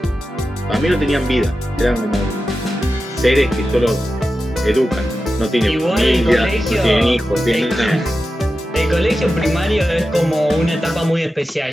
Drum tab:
CC |----------------|x---------------|----------------|----------------|
HH |xxxxxxoxxxxxxxox|xxxxxxoxxxxxxxox|xxxxxxoxxxxxxxox|xxxxxxoxxxxxxxox|
TB |----------------|xxxxxxxxxxxxxxxx|xxxxxxxxxxxxxxxx|xxxxxxxxxxxxxxxx|
SD |----o-------o-oo|----o-------o---|----o-------o---|----o-------o---|
BD |o-o-----o-------|o-------o-------|o-------o-------|o-------o-------|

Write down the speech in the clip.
Para mí no tenían vida. Eran como seres que solo educan. No tienen Igual el familia, colegio, no tienen hijos, el, nada. El colegio primario es como una etapa muy especial.